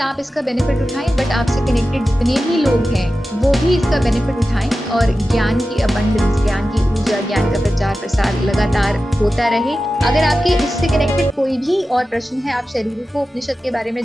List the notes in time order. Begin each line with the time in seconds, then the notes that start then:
0.59 G#1 B3 D#4 F4 A#4, kick, closed hi-hat
0.89 closed hi-hat
1.07 muted fingered electric bass stroke, kick, closed hi-hat
1.18 G#1, snare, closed hi-hat
1.47 F#1 A#3 C#4 F4 G#4, kick, closed hi-hat
1.67 kick, closed hi-hat
1.77 closed hi-hat
2.06 F1, kick, closed hi-hat
2.26 closed hi-hat
2.36 snare, closed hi-hat
2.64 G#1 B3 D#4 F4 A#4, closed hi-hat
2.84 F#1, closed hi-hat
2.95 G#1, kick, closed hi-hat
3.25 closed hi-hat
3.43 muted fingered electric bass stroke, kick, closed hi-hat
3.54 B1, snare, closed hi-hat
3.82 A#1 A#3 C#4 F4 G#4, kick, closed hi-hat
4.02 kick, closed hi-hat
4.12 closed hi-hat
4.42 G#1, kick, closed hi-hat
4.61 closed hi-hat
4.71 snare, closed hi-hat
5.01 A#1, kick, closed hi-hat
5.20 F#1, closed hi-hat
5.30 G#1 A#3 D#4 F4 A#4, kick, closed hi-hat
5.36 B3
5.60 closed hi-hat
5.78 muted fingered electric bass stroke, kick, closed hi-hat
5.89 G#1, snare, closed hi-hat
6.18 F#1 A#3 C#4 F4 G#4, kick, closed hi-hat
6.37 kick, closed hi-hat
6.48 closed hi-hat
6.77 F1, kick, closed hi-hat
6.96 closed hi-hat
7.07 snare, closed hi-hat
7.35 G#1 B3 D#4 F4 A4, closed hi-hat
7.44 A#4
7.55 F#1, closed hi-hat
7.65 G#1, kick, closed hi-hat
7.95 closed hi-hat
8.14 muted fingered electric bass stroke, kick, closed hi-hat
8.24 B1, snare, closed hi-hat
8.53 A#1 A#3 C#4 F4 G#4, kick, closed hi-hat
8.73 kick, closed hi-hat
8.83 closed hi-hat
9.12 G#1, kick, closed hi-hat
9.32 closed hi-hat
9.44 A#5
9.73 G#5
10.01 G#1 B3 D#4 F4 A#4, kick, closed hi-hat
10.19 closed hi-hat
10.30 F5, closed hi-hat
10.49 B3 F4 A#4, kick, closed hi-hat
10.59 muted fingered electric bass stroke, snare, closed hi-hat
10.78 F1, closed hi-hat
10.88 F#1 A#3 C#4 F4 G#4 D#5, kick, closed hi-hat
11.08 A#3 F4 G#4 C#5, closed hi-hat
11.18 closed hi-hat